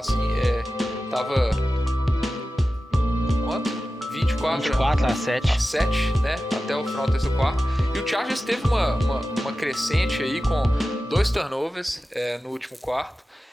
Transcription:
0.06 0.39 A1 loud
0.06 0.59 A2 loud
0.06 0.60 A3 medium
0.06 0.60 G4 medium
0.06 0.60 C5 loud
0.06 1.11 D6 loud
0.06 closed hi-hat medium
0.43 kick medium
0.43 closed hi-hat medium
0.64 1.50 A2 medium
0.64 1.51 A3 medium
0.64 1.51 G4 medium
0.64 1.52 C5 loud
0.64 closed hi-hat medium
0.79 snare loud
0.79 closed hi-hat medium
1.15 1.47 E6 medium
1.15 closed hi-hat medium
1.36 kick loud
1.49 2.12 C2 loud
1.49 2.02 C3 medium
1.49 2.02 G3 medium
1.49 2.03 E4 medium
1.49 2.03 B4 loud
1.49 closed hi-hat medium
1.87 2.06 D6 medium
1.87 closed hi-hat medium
2.07 2.54 C3 medium
2.07 2.55 G3 medium
2.07 2.55 E4 medium
2.07 2.56 B4 loud
2.07 kick medium
2.23 snare loud
2.23 closed hi-hat medium
2.59 kick loud
2.59 snare soft
2.59 closed hi-hat medium
2.92 3.24 A#1 loud
2.92 4.09 A#2 loud
2.92 4.10 A3 loud
2.92 4.10 D4 medium
2.92 4.11 C5 loud
2.92 3.97 D6 loud
2.92 kick loud
2.92 closed hi-hat medium
3.29 kick medium
3.29 closed hi-hat medium
3.51 closed hi-hat medium
3.65 snare loud
3.65 closed hi-hat medium
4.01 4.33 E6 medium
4.01 closed hi-hat medium
4.20 4.86 A#2 loud
4.20 4.86 A3 medium
4.20 4.87 D4 medium
4.20 4.87 C5 loud
4.20 kick loud
4.38 closed hi-hat medium
4.73 5.03 A1 medium
4.73 4.92 D6 medium
4.73 closed hi-hat medium
4.92 5.39 A#2 medium
4.92 5.40 A3 medium
4.92 5.40 D4 medium
4.92 5.41 C5 loud
4.92 kick medium
5.09 snare loud
5.09 closed hi-hat medium
5.44 5.62 A#1 medium
5.44 kick loud
5.44 closed hi-hat medium
5.78 6.10 A1 loud
5.78 6.30 A2 loud
5.78 6.31 A3 medium
5.78 6.31 G4 medium
5.78 6.32 C5 loud
5.78 6.82 D6 loud
5.78 closed hi-hat medium
6.15 kick medium
6.15 closed hi-hat medium
6.35 7.22 A2 medium
6.35 7.22 A3 medium
6.35 7.23 G4 medium
6.35 7.23 C5 loud
6.35 closed hi-hat medium
6.51 snare loud
6.51 closed hi-hat medium
6.87 7.19 E6 medium
6.87 open hi-hat medium
7.08 kick loud
7.20 7.83 C2 loud
7.20 7.73 C3 medium
7.20 7.74 G3 medium
7.20 7.74 E4 medium
7.20 7.75 B4 loud
7.20 closed hi-hat loud
7.42 kick medium
7.58 7.77 D6 medium
7.58 closed hi-hat medium
7.79 8.26 C3 medium
7.79 8.26 G3 medium
7.79 8.27 E4 medium
7.79 8.27 B4 loud
7.79 kick medium
7.95 closed hi-hat medium
8.30 snare medium
8.30 closed hi-hat medium
8.52 snare medium
8.63 8.96 A#1 loud
8.63 9.81 A#2 loud
8.63 9.81 A3 loud
8.63 9.82 D4 medium
8.63 9.82 C5 loud
8.63 9.68 D6 loud
8.63 kick loud
8.63 closed hi-hat medium
9.01 kick medium
9.01 closed hi-hat medium
9.23 closed hi-hat medium
9.36 snare loud
9.36 closed hi-hat medium
9.73 10.05 E6 medium
9.73 closed hi-hat medium
9.91 10.57 A#2 loud
9.91 10.58 A3 medium
9.91 10.58 D4 medium
9.91 10.59 C5 loud
9.91 kick loud
10.09 closed hi-hat loud
10.44 10.74 A1 medium
10.44 10.63 D6 medium
10.44 closed hi-hat medium
10.63 11.10 A#2 medium
10.63 11.11 A3 medium
10.63 11.11 D4 medium
10.63 11.12 C5 loud
10.63 kick medium
10.80 snare loud
10.80 closed hi-hat medium
11.16 11.34 A#1 medium
11.16 kick loud
11.16 closed hi-hat medium

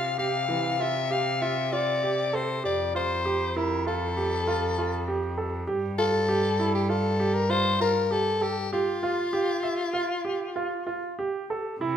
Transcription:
0.00 2.66 C3 medium
0.00 0.11 F4 medium
0.00 0.15 F5 loud
0.18 0.42 G4 medium
0.18 0.82 F5 medium
0.49 0.73 E3 medium
0.80 1.04 F4 medium
0.80 1.13 E5 medium
1.11 1.34 G4 medium
1.11 1.43 F5 medium
1.42 1.65 F4 medium
1.42 1.74 E5 medium
1.72 1.96 F4 medium
1.72 2.36 D5 medium
2.03 2.27 G4 medium
2.33 2.57 A4 medium
2.33 2.65 C5 medium
2.64 5.69 F2 medium
2.64 2.88 G4 medium
2.64 2.93 D5 medium
2.95 3.18 F4 medium
2.95 3.58 C5 medium
3.25 3.49 G4 medium
3.56 3.80 E4 medium
3.56 3.86 A#4 medium
3.86 4.10 F4 medium
3.86 5.34 A4 medium
4.17 4.40 G4 medium
4.47 4.70 F4 medium
4.78 5.01 F4 medium
5.08 5.31 G4 medium
5.38 5.61 A4 medium
5.67 8.68 G2 medium
5.67 5.91 G4 medium
5.98 6.22 F4 medium
5.98 6.71 A4 medium
6.29 6.52 G4 medium
6.60 6.83 E4 medium
6.75 6.92 G4 medium
6.89 7.13 F4 medium
6.89 7.36 A4 medium
7.20 7.43 G4 medium
7.35 7.51 A#4 medium
7.50 7.73 F4 medium
7.50 7.80 C5 loud
7.80 8.04 F4 medium
7.80 8.14 A#4 medium
8.11 8.35 G4 medium
8.11 8.44 A4 loud
8.41 8.73 G4 medium
8.41 8.65 A4 medium
8.73 11.15 F4 medium
8.73 8.96 G4 medium
9.03 9.26 F4 medium
9.33 9.57 G4 medium
9.63 9.87 E5 medium
9.93 10.18 F4 medium
10.25 10.49 G4 medium
10.56 10.80 F4 medium
10.87 11.11 F4 medium
11.19 11.43 G4 medium
11.50 11.74 A4 medium
11.80 11.96 C3 medium
11.80 11.96 E4 medium

